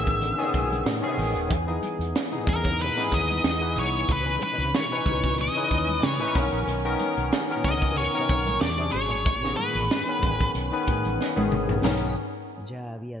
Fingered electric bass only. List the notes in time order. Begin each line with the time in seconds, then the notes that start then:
Already playing: A1
0.54 B1
0.85 A2
1.17 A1
1.35 D#1
1.51 E2
1.99 E2
2.47 E2
3.12 D#2
3.44 E2
3.76 C2
4.09 C#2
4.58 C#2
5.06 C#2
5.71 D#2
6.03 C#3
6.35 B1
6.53 A#1
6.68 B1
7.17 B1
7.64 C#2
8.29 B1
8.61 E2
8.94 G#1
9.26 A1
9.75 A1
10.22 A1
10.55 B1
10.88 A2
11.05 A1
11.37 A1
11.51 G#1
11.69 A#1
11.84 B1